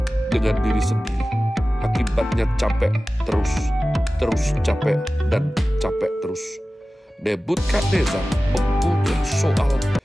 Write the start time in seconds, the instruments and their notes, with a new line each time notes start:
Already playing: soft synth lead C5
0.07 sub bass A1, finger snap
0.32 sub bass A2, grand piano A3 C4 E4 G4, clean electric guitar A3, soft synth lead E5, kick
0.45 sub bass A2, grand piano A3 C4 E4 G4
0.57 sub bass A1, soft synth lead F#5, muted clean electric guitar stroke
0.70 clean electric guitar A3
0.82 sub bass A2, clean electric guitar B3
1.07 sub bass A1, soft synth lead G5, finger snap, muted clean electric guitar stroke
1.20 clean electric guitar C4
1.32 sub bass A2, clean electric guitar B3
1.57 sub bass A1, grand piano A3 C4 E4 G4, clean electric guitar A3, soft synth lead F#5, kick
1.82 sub bass A2, muted clean electric guitar stroke
1.95 grand piano A3 C4 E4 G4, clean electric guitar D4, kick
2.07 sub bass A1, finger snap
2.20 grand piano A3 C4 E4 A4
2.32 sub bass A2, clean electric guitar C4, kick
2.45 sub bass A2
2.57 sub bass A1
2.70 clean electric guitar C4
2.82 sub bass A2, muted clean electric guitar stroke
2.95 clean electric guitar D4
3.07 sub bass A1, finger snap
3.20 clean electric guitar E4
3.32 sub bass D2, grand piano A3 D4 E4 F#4, muted clean electric guitar stroke, kick
3.45 clean electric guitar D4
3.57 clean electric guitar D4, soft synth lead F#5, kick
3.82 sub bass D3, soft synth lead E5, muted clean electric guitar stroke
3.95 clean electric guitar E4, kick
4.07 sub bass D2, finger snap
4.32 sub bass D3, grand piano A3 D4 E4 F#4, clean electric guitar D4, soft synth lead D5, kick
4.45 sub bass D3, grand piano A3 D4 E4 F#4
4.57 sub bass D2, soft synth lead B4, muted clean electric guitar stroke
4.70 clean electric guitar D4
4.82 sub bass D3, clean electric guitar E4
5.07 sub bass D2, finger snap, muted clean electric guitar stroke
5.20 clean electric guitar F#4
5.32 sub bass D3, clean electric guitar E4
5.57 soft synth lead A4, kick, snare
7.57 sub bass G1, analog synth pad B2 D3 G3 D4 G4, grand piano G3 B3 D4 G4 B4, kick, closed hi-hat, crash, downlifter
7.70 closed hi-hat
7.82 sub bass G2, soft synth lead G5, closed hi-hat
7.95 grand piano G3 B3 D4 G4 B4, kick
8.07 sub bass G1, soft synth lead E5, snare, clap, closed hi-hat
8.32 sub bass G2, soft synth lead D5, kick, closed hi-hat
8.45 sub bass G2
8.57 sub bass G1, grand piano G3 B3 D4 G4 B4, soft synth lead G5, closed hi-hat
8.82 sub bass G2, closed hi-hat
9.07 sub bass G1, soft synth lead F#5, snare, clap, closed hi-hat
9.32 sub bass G2, soft synth lead E5, closed hi-hat
9.57 sub bass G1, grand piano G3 B3 D4 G4 B4, soft synth lead D5, kick, closed hi-hat
9.70 closed hi-hat
9.82 sub bass G2, closed hi-hat
9.95 grand piano G3 B3 D4 G4 B4, kick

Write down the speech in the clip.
dengan diri sendiri. Akibatnya capek terus, terus capek dan capek terus. Nebukadnezar mempunyai soal